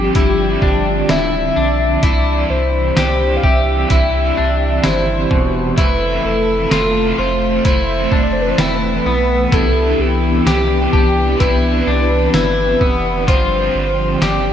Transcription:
Already playing: overdriven electric guitar D3 F3 C4 D4, string machine F3 G3 D4 G4, clean electric guitar G4, soft synth lead G4
0.13 sub bass G1, overdriven electric guitar D3 F3, clean electric guitar E4, string machine G4, kick, closed hi-hat
0.20 overdriven electric guitar C4 D4
0.62 sub bass G1, clean electric guitar D4, kick
1.09 sub bass D1, clean electric guitar E4, soft synth lead E5, snare, closed hi-hat
1.56 sub bass B1, clean electric guitar D4
2.03 sub bass C2, overdriven electric guitar C3 E3 D4, string machine E3 G3 G4, clean electric guitar E4, soft synth lead D5, kick, closed hi-hat
2.50 sub bass C2, soft synth lead C5
2.95 sub bass C2, overdriven electric guitar C3 E3, clean electric guitar G4, snare, closed hi-hat, tambourine
3.00 overdriven electric guitar D4
3.37 soft synth lead F5
3.43 sub bass C2, clean electric guitar G4, soft synth lead E5, kick
3.88 sub bass C2, overdriven electric guitar C3 E3, clean electric guitar E4, soft synth lead E5, kick, closed hi-hat
3.96 overdriven electric guitar D4
4.37 sub bass C2, clean electric guitar D4
4.84 sub bass G1, clean electric guitar E4, soft synth lead C5, snare, closed hi-hat, tambourine
5.31 sub bass E1, clean electric guitar B2, kick
5.77 sub bass F1, overdriven electric guitar F2 C3 E3 A3 C4, string machine A3 A4 E5, clean electric guitar E4, soft synth lead B4, celesta E5, kick, closed hi-hat
6.24 sub bass F1, soft synth lead A4
6.69 sub bass F1, overdriven electric guitar C3 A3, clean electric guitar F4, snare, closed hi-hat, tambourine
6.74 overdriven electric guitar C4
7.18 sub bass F1, clean electric guitar F4, soft synth lead C5
7.65 sub bass F1, overdriven electric guitar E3 A3, clean electric guitar E4, string machine A4, soft synth lead C5, kick, closed hi-hat
7.71 overdriven electric guitar C4
8.12 sub bass F1, clean electric guitar D4, kick
8.23 soft synth lead D5
8.32 soft synth lead C5
8.41 soft synth lead B4
8.50 soft synth lead C5
8.58 sub bass E1, clean electric guitar E4, soft synth lead B4, celesta G5, snare, closed hi-hat, tambourine
9.05 sub bass B1, clean electric guitar B3
9.52 sub bass C2, overdriven electric guitar C3 E3 B3 D4, string machine E3 B3 D4 G4, clean electric guitar E4, soft synth lead A4, kick, closed hi-hat
9.99 sub bass C2, soft synth lead G4
10.45 sub bass C2, overdriven electric guitar C3 E3 B3 D4, clean electric guitar G4, snare, closed hi-hat, tambourine
10.93 sub bass C2, clean electric guitar G4, celesta A5, kick
11.37 sub bass C2, overdriven electric guitar C3 E3, clean electric guitar E4, soft synth lead B4, kick, closed hi-hat
11.43 overdriven electric guitar B3 D4
11.87 sub bass C2, clean electric guitar D4
12.34 sub bass G1, clean electric guitar E4, soft synth lead B4, snare, closed hi-hat, tambourine
12.81 sub bass F1, clean electric guitar B3, celesta E6, kick
13.27 sub bass G1, overdriven electric guitar G2 D3 F3 C4 D4, string machine D3 F3 G3, clean electric guitar F4, soft synth lead C5, kick, closed hi-hat
13.75 sub bass G1
14.21 sub bass G1, overdriven electric guitar D3 F3 C4, clean electric guitar G4, soft synth lead D5, snare, closed hi-hat, tambourine
14.25 overdriven electric guitar D4

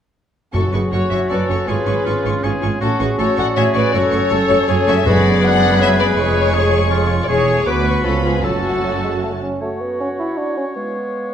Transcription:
0.53 double bass section F#1, cello section F#2, timpani F#2, viola section C#4 F#4, bassoon C#4, french horn section C#4 F#4, flute F#4, clarinet F#4, violin section A4 C#6
0.72 double bass section F#1, cello section F#2, viola section C#4 F#4, flute G#4, violin section B4 C#6
0.91 double bass section F#1, cello section F#2, viola section C#4 F#4, oboe F#4, flute A4, violin section C#5 C#6
1.10 double bass section F#1, cello section F#2, viola section C#4 F#4, flute C#5, violin section E5 C#6
1.29 double bass section F#1, cello section F#2, viola section C#4 F#4, oboe A4, flute B4, violin section D5 C#6
1.48 double bass section F#1, cello section F#2, viola section C#4 F#4, flute A4, violin section C#5 C#6
1.67 double bass section G#1, cello section G#2, viola section C#4 F4, clarinet F4, french horn section F4, oboe G#4, flute G#4, violin section B4 C#6
1.86 double bass section G#1, cello section G#2, viola section C#4 F4, violin section C#6
2.05 double bass section G#1, cello section G#2, viola section C#4 F4, oboe F4, violin section C#6
2.25 double bass section G#1, cello section G#2, viola section C#4 F4, violin section C#6
2.43 double bass section G#1, cello section G#2, viola section C#4 F4, oboe G#4, violin section C#6
2.62 double bass section G#1, cello section G#2, viola section C#4 F4, violin section C#6
2.81 double bass section A1, cello section A2, viola section C#4 F#4, bassoon C#4, french horn section C#4 F#4, oboe F#4, flute F#4, clarinet F#4, violin section A4 C#6
3.00 double bass section A1, cello section A2, viola section C#4 F#4, flute G#4, violin section B4 C#6
3.19 double bass section A1, cello section A2, viola section C#4 F#4, oboe A4, flute A4, violin section C#5 C#6
3.37 double bass section A1, cello section A2, viola section C#4 F#4, flute D5, violin section F#5 C#6
3.55 double bass section A1, cello section A2, viola section C#4 F#4, oboe G#4, flute C#5, violin section E5 C#6
3.74 double bass section A1, cello section A2, viola section C#4 F#4, flute B4, violin section D5 C#6
3.93 double bass section F#1, cello section F#2, viola section A3 F#4, oboe F#4, clarinet A4, flute A4, french horn section A4, violin section C#5 C#6
4.12 double bass section F#1, cello section F#2, viola section A3 F#4, violin section C#6
4.31 double bass section F#1, cello section F#2, viola section A3 F#4, oboe A4, violin section C#6
4.49 double bass section F#1, cello section F#2, viola section A3 F#4, violin section C#6
4.68 double bass section F#1, cello section F#2, viola section A3 F#4, oboe G#4, violin section C#6
4.87 double bass section F#1, cello section F#2, viola section A3 F#4, flute C#5, violin section E5 C#6
5.05 double bass section F#1, timpani F#2, cello section F#2, viola section G#3 G#4, french horn section B3 G#4, bassoon B3, oboe F#4, clarinet G#4, flute B4, violin section D5 B5
5.42 viola section G#3 G#4, oboe D4, flute D5, violin section F#5 B5
5.80 oboe B4, flute C#5, violin section E5
5.99 flute B4, violin section D5
6.16 double bass section F1, cello section F2, bassoon G#3, french horn section G#3, viola section G#3 G#4, flute G#4, violin section C#5 C#6
6.54 oboe G#4
6.91 oboe F4
7.22 violin section D5
7.28 double bass section E1, cello section E2, french horn section G#3 G#4, viola section G#3 G#4, oboe G#4, clarinet G#4, flute G#4, violin section C#5 C#6
7.47 french horn section A3
7.66 double bass section D2, cello section D2, bassoon F#3, viola section B3 F#4, french horn section B3 F#4, flute F#4, oboe B4, clarinet B4, violin section B4 D6
7.86 violin section C#6
8.04 cello section C#2, double bass section C#2, bassoon F3, french horn section B3 F4, viola section C#4 F4, flute F#4, violin section A4 B5
8.24 flute F4, violin section G#4
8.43 double bass section F#1, cello section F#2, bassoon F#3, french horn section A3 F#4, flute C#4, viola section C#4 F#4, violin section F#4 A5, oboe A4, clarinet A4
8.84 bassoon F#3
9.03 bassoon G#3
9.23 bassoon A3
9.42 bassoon C#4
9.61 bassoon A3, clarinet F#4, oboe C#5, flute F#5
9.81 bassoon B3
10.00 bassoon C#4
10.19 bassoon E4
10.38 bassoon D4
10.57 bassoon C#4
10.76 clarinet G#3, bassoon B3, flute F5

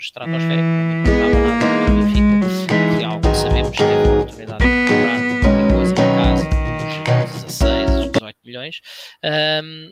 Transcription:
0.24 cello E3
1.04 steel-string acoustic guitar E3 G#3 B3 D#4 G#4, cello B3, kick, shaker
1.32 cello A#3, kick, shaker
1.46 steel-string acoustic guitar E3 G#3, shaker
1.60 steel-string acoustic guitar E3 G#3 B3 D#4 G#4, finger snap, shaker
1.87 cello G#3, kick, shaker
2.01 steel-string acoustic guitar E3 G#3, shaker
2.14 cello G#3, kick, shaker
2.29 steel-string acoustic guitar E3 G#3
2.41 steel-string acoustic guitar E3 G#3, cello F#3, shaker
2.56 shaker
2.69 cello E3, steel-string acoustic guitar E3 G#3 B3 D#4 G#4, finger snap, shaker
2.96 steel-string acoustic guitar E3 G#3, shaker
3.10 steel-string acoustic guitar E3 G#3
3.23 steel-string acoustic guitar G#2 D#3 F#3 B3 D#4 G#4, kick, shaker
3.50 kick, shaker
3.64 steel-string acoustic guitar G#2 D#3 F#3, shaker
3.77 steel-string acoustic guitar G#2 D#3 F#3 B3 D#4 G#4, finger snap, shaker
4.04 kick, shaker
4.19 steel-string acoustic guitar G#2 D#3
4.31 shaker
4.47 steel-string acoustic guitar G#2 D#3 F#3
4.60 steel-string acoustic guitar G#2 D#3 F#3, cello B3, kick, shaker
4.73 finger snap
4.87 steel-string acoustic guitar G#2 D#3 F#3 B3 D#4 G#4, finger snap, shaker
5.03 steel-string acoustic guitar G#2 D#3 F#3
5.14 steel-string acoustic guitar G#2 D#3, shaker
5.19 steel-string acoustic guitar F#3
5.29 steel-string acoustic guitar G#2 D#3 F#3, shaker
5.42 steel-string acoustic guitar B2 D#3 F#3 C#4 D#4 B4, cello G#3, kick, shaker
5.69 cello F#3, kick, shaker
5.84 steel-string acoustic guitar B2 D#3 F#3
5.96 steel-string acoustic guitar B2 D#3 F#3 C#4 D#4 B4, cello F#3, finger snap, shaker
6.24 kick, shaker
6.38 steel-string acoustic guitar B2 D#3, cello D#3, shaker
6.51 kick, shaker
6.65 steel-string acoustic guitar B2 D#3 F#3
6.79 steel-string acoustic guitar B2 D#3 F#3, shaker
6.92 finger snap, shaker
7.06 steel-string acoustic guitar B2 D#3 F#3 C#4 D#4 B4, finger snap, shaker
7.20 steel-string acoustic guitar B2 D#3 F#3
7.32 steel-string acoustic guitar B2 D#3, shaker
7.36 steel-string acoustic guitar F#3
7.47 steel-string acoustic guitar B2 D#3 F#3
7.60 steel-string acoustic guitar F#3 C#4 E4 A#4, kick, shaker
7.87 kick, shaker
8.01 steel-string acoustic guitar F#3 C#4, shaker
8.14 steel-string acoustic guitar F#3 C#4, finger snap, shaker

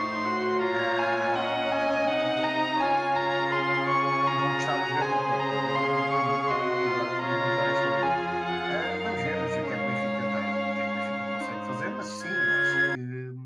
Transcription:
Already playing: cello A2, viola D#4, violin C5 C6
0.25 viola F#4
0.60 cello A#2, viola F4, violin C#5 A#5
0.99 violin G#5
1.35 viola C#4, violin D#5 F#5
1.71 violin G#5
2.08 cello C3, viola D#4, violin F#5
2.43 violin A#5
2.78 cello C#3, violin C#5 G#5
2.82 viola F4
3.16 violin A#5
3.49 violin G#4 C6
3.89 violin C#6
4.26 viola F4, violin A#5
4.64 viola F#4
4.99 cello C#3, viola G#4, violin C5 G#5
5.39 violin A#5
5.75 viola G#4, violin F5 C6
6.11 violin C#6
6.47 cello C3, viola F#4, violin D#5 C6
6.87 viola F4
7.22 cello C#3, violin C#5 A#5
8.02 cello F2, violin G#4 G#5
8.44 violin F#5
8.82 cello F#2, viola D#4, violin A#4 F5
9.26 violin D#5
9.68 cello G#2, viola C#4, violin C#5 F5
11.40 cello G#2, viola D#4, violin C5
12.24 cello C#3, viola F4, violin G#6

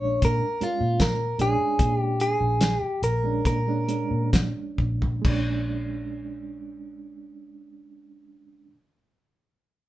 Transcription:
Already playing: fingered electric bass A#1, reed electric piano G#3 C#4 D4, clean electric guitar C#5
0.22 fingered electric bass A#2, clean electric guitar A#4, kick, closed hi-hat
0.61 reed electric piano G#3 C#4 F4, clean electric guitar F4, muted fingered electric bass stroke, closed hi-hat
0.81 fingered electric bass A#2
1.00 clean electric guitar A#4, kick, snare, closed hi-hat, tambourine
1.39 fingered electric bass A#1, reed electric piano G#3 C#4 D4, clean electric guitar G#4, closed hi-hat
1.79 fingered electric bass A#2, kick, closed hi-hat
1.99 clean electric guitar G4
2.20 clean electric guitar G#4, closed hi-hat
2.41 fingered electric bass A#1
2.61 snare, closed hi-hat, tambourine
2.80 clean electric guitar G4, muted fingered electric bass stroke
3.02 fingered electric bass A#1, clean electric guitar A#4, closed hi-hat
3.24 reed electric piano G#3 C#4 D4
3.45 fingered electric bass A#2, clean electric guitar A#4, kick, closed hi-hat
3.67 reed electric piano G#3 C#4 D4
3.88 reed electric piano G#3 C#4 D4, closed hi-hat
4.11 fingered electric bass A#2
4.33 kick, snare, closed hi-hat, tambourine
4.78 fingered electric bass A#1, kick
5.02 floor tom
5.21 fingered electric bass A#1, reed electric piano G#3 C#4, kick, crash
5.28 reed electric piano D4

